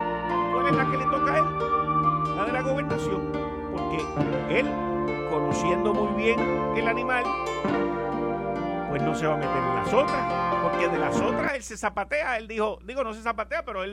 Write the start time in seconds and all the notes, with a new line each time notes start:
Already playing: A#1 A#2 A3 A#3 D4 F4 D5 A#5
0.29 F4 C6
0.53 D6
0.69 D#3 A#3
0.73 D#2 D4 G4 A#4
0.78 G4
1.16 D4
1.60 A#4
2.03 F4
2.25 G4
2.47 D4
2.90 D#2 A#4
3.34 D4
3.77 F4
3.99 G4
4.16 D3 D4
4.20 D2 D3 F4 D5 C6
4.26 A#4
4.32 C5
4.64 F4
5.08 A4
5.51 D2 F4
5.94 C4
6.36 D3 D4 F4 A4
6.41 C5
6.81 C4
7.25 G4
7.46 A4
7.64 G2 G3 D4
7.68 G1 F4 G4 F5 G5
7.74 A#4
8.12 A#3
8.55 A#1 D4
8.99 A#3
9.43 F3
9.86 F1 C4
10.08 D4
10.30 F3
10.52 F4 D5
10.73 D4 C5
10.95 D4 A#4
11.12 A#2 A#3
11.16 A#1 A#2 D4 A4 D5
11.21 G4
11.28 A4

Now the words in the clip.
¿Y cuál es la que le toca a él? La de la gobernación, porque él, conociendo muy bien el animal, pues no se va a meter en las otras. Porque de las otras él se zapatea, él dijo, digo, no se zapatea, pero él